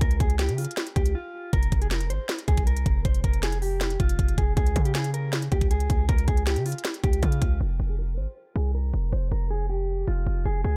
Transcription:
0.01 C#2 A#4, kick, closed hi-hat
0.11 closed hi-hat
0.20 C#2 G#4, kick, closed hi-hat
0.30 closed hi-hat
0.39 G4, snare, closed hi-hat
0.49 C#3, closed hi-hat
0.58 F4, closed hi-hat, open hi-hat
0.65 closed hi-hat
0.71 closed hi-hat
0.77 snare, closed hi-hat
0.87 closed hi-hat
0.96 C#2 G4, kick, closed hi-hat
1.06 closed hi-hat
1.15 F4
1.53 F1 A#4, kick, closed hi-hat
1.63 closed hi-hat
1.72 F1, kick, closed hi-hat
1.82 G#4, closed hi-hat
1.91 A#4, snare, closed hi-hat
2.01 closed hi-hat
2.10 G#1 C5, closed hi-hat
2.29 snare, closed hi-hat
2.38 closed hi-hat
2.48 C2 G#4, kick, closed hi-hat
2.57 kick, closed hi-hat
2.67 A#4, closed hi-hat
2.77 closed hi-hat
2.86 F1, kick, closed hi-hat
3.05 F1 C5, kick, closed hi-hat
3.15 closed hi-hat
3.24 F1 A#4, kick, closed hi-hat
3.33 closed hi-hat
3.43 G#4, snare, closed hi-hat
3.52 closed hi-hat
3.62 G4, open hi-hat
3.81 snare, closed hi-hat
3.90 closed hi-hat
4.00 F1 F4, kick, closed hi-hat
4.09 closed hi-hat
4.19 F1, kick, closed hi-hat
4.28 closed hi-hat
4.38 F1 G#4, kick, closed hi-hat
4.57 C#2 G#4, kick, closed hi-hat
4.66 closed hi-hat
4.76 C#3, kick, closed hi-hat
4.85 G4, closed hi-hat
4.95 G#4, snare, closed hi-hat
5.04 closed hi-hat
5.14 A#4, closed hi-hat
5.33 snare, closed hi-hat
5.42 closed hi-hat
5.52 C#2 G4, kick, closed hi-hat
5.61 kick, closed hi-hat
5.71 G#4, closed hi-hat
5.80 closed hi-hat
5.90 C#2, kick, closed hi-hat
6.09 C#2 A#4, kick, closed hi-hat
6.18 closed hi-hat
6.28 C#2 G#4, kick, closed hi-hat
6.37 closed hi-hat
6.47 G4, snare, closed hi-hat
6.56 C#3, closed hi-hat
6.66 F4, closed hi-hat, open hi-hat
6.72 closed hi-hat
6.78 closed hi-hat
6.85 snare, closed hi-hat
6.94 closed hi-hat
7.04 C#2 G4, kick, closed hi-hat
7.13 closed hi-hat
7.23 C#3 F4, kick, closed hi-hat
7.32 closed hi-hat
7.42 C#2, kick, closed hi-hat
7.61 F1 A#4
7.80 F1
7.89 G#4
7.99 A#4
8.18 G#1 C5
8.56 C2 G#4
8.75 A#4
8.94 F1
9.13 F1 C5
9.32 F1 A#4
9.50 G#4
9.70 G4
10.07 F1 F4
10.26 F1
10.45 F1 G#4
10.64 C#2 G#4

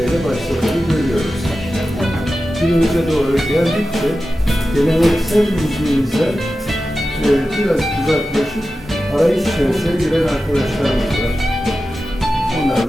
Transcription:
Already playing: G3 B3 E4 B4 E5
0.07 B1 E3, kick, open hi-hat, shaker
0.33 E4, open hi-hat, shaker
0.49 E2, snare
0.62 G3, snare, open hi-hat, shaker
0.77 E1
0.89 D2 B3, kick, open hi-hat, shaker
1.16 G3, open hi-hat, shaker
1.29 E1
1.44 E4, kick, open hi-hat, shaker
1.58 E2
1.71 F#1 B3, snare, shaker
1.98 E1 E3, mid tom, shaker
2.03 B4
2.13 floor tom
2.26 E1 E3 B3 D4 G4 E5 D6, kick, closed hi-hat, shaker
2.32 D5
2.41 shaker
2.54 E5, closed hi-hat, shaker
2.66 B3 D4 G4
2.80 E1 E3 B3 D4 G4, snare, closed hi-hat, shaker
2.95 E2, shaker
3.07 E3 B3 D4 G4, closed hi-hat, shaker
3.21 B3 D4 G4, shaker
3.37 F#5, kick, closed hi-hat, shaker
3.49 B1 B3 D4 G4
3.64 E3 B3 D4 G4 E5, closed hi-hat, shaker
3.79 muted clean electric guitar stroke
3.92 E3 B3 D4 G4, snare, closed hi-hat, shaker
4.19 E3 B3 D4 G4, closed hi-hat, shaker
4.33 muted clean electric guitar stroke
4.46 A1 A3 B3 E4 A4 B4 B5, kick, closed hi-hat, shaker
4.62 shaker
4.75 closed hi-hat, shaker
4.88 B3 E4 A4
5.02 F#2 A3 B3 E4 A4, snare, closed hi-hat, shaker
5.16 B1, shaker
5.29 A3 B3 E4 A4, closed hi-hat, shaker
5.42 B3 E4 A4, shaker
5.57 kick, closed hi-hat, shaker
5.71 D2 B3 E4 A4, shaker
5.84 A3 B3 E4 A4, closed hi-hat, shaker
5.98 A1, muted clean electric guitar stroke
6.11 A3 B3 E4 A4, snare, closed hi-hat, shaker
6.26 B1
6.38 A1 A3 B3 E4 A4 C5, closed hi-hat, shaker
6.52 muted clean electric guitar stroke
6.66 D2 D3 F#3 A3 D4 A4 E5 F#5 D6, kick, closed hi-hat, shaker
6.83 shaker
6.95 F#5, closed hi-hat, shaker
7.09 A3 D4 A4
7.22 D2 D3 F#3 A3 D4 A4, snare, closed hi-hat, shaker
7.37 D3, shaker
7.49 F#3 A3 D4 A4 F#5, closed hi-hat, shaker
7.63 A3 D4 A4, shaker
7.77 kick, closed hi-hat, shaker
7.81 G5
7.91 A1 A3 D4 A4, shaker
8.05 F#3 A3 D4 A4 F#5, closed hi-hat, shaker
8.20 muted clean electric guitar stroke
8.33 D3 F#3 A3 D4 A4, snare, closed hi-hat, shaker
8.61 F#3 A3 D4 A4, closed hi-hat, shaker
8.76 muted clean electric guitar stroke
8.88 G1 G3 A3 D4 G4 B4 D5 G5 B5, kick, closed hi-hat, shaker
9.03 shaker
9.18 closed hi-hat, shaker
9.31 D4 G4 B4, shaker
9.43 E2 G3 A3 D4 G4, snare, closed hi-hat, shaker
9.48 B4
9.57 B1
9.71 A3 D4 G4 B4, closed hi-hat, shaker
9.85 D4 G4 B4, kick, shaker
9.99 kick, closed hi-hat, shaker
10.11 B1 D4 G4 B4
10.26 A3 D4 G4 B4, closed hi-hat, shaker
10.39 G1, muted clean electric guitar stroke, shaker
10.54 G3 A3 D4 G4 B4, snare, shaker
10.67 B1, snare, shaker
10.81 G1 A3 D4 G4, snare, shaker
10.85 B4 D5
10.96 muted clean electric guitar stroke, snare, shaker
11.09 E1 E3 B3 D4 G4 B4 E5 D6, kick, closed hi-hat, shaker
11.13 F#5
11.24 shaker
11.38 G5, closed hi-hat, shaker
11.51 D4 G4 B4
11.63 E1 E3 B3 D4 G4, snare, closed hi-hat, shaker
11.67 B4
11.76 E2, shaker
11.80 snare
11.92 B3 D4 G4 B4, closed hi-hat, shaker
11.98 F#5
12.05 D4 G4 B4, shaker
12.20 A5, kick, closed hi-hat, shaker
12.33 B1 D4 G4 B4, shaker
12.47 B3 D4 G4 B4, closed hi-hat, shaker
12.52 G5
12.63 muted clean electric guitar stroke
12.75 E3 B3 D4 G4 B4, snare, closed hi-hat, shaker

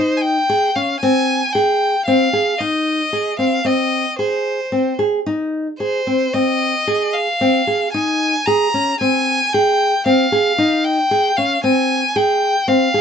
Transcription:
Already playing: D#4 C5
0.17 G#5
0.21 G5
0.49 G#4
0.75 C#4 F5
1.00 C4 G#5
1.53 G#4 G5
2.06 C4 F5
2.33 G#4
2.58 D#4 D#5
3.13 G#4
3.39 C4 F5
3.65 C4 D#5
4.19 G#4 C5
4.72 C4
4.99 G#4
5.26 D#4
5.79 G#4 C5
6.07 C4
6.33 C4 D#5
6.87 G#4
7.13 F5
7.41 C4
7.67 G#4
7.92 D#4 G#5
8.46 G#4 A#5
8.74 C#4
9.00 C4 G#5
9.53 G#4 G5
10.06 C4 F5
10.32 G#4
10.58 D#4
10.84 G5
11.11 G#4
11.37 C#4 F5
11.64 C4 G#5
12.16 G#4 G5
12.68 C4 F5
12.94 G#4

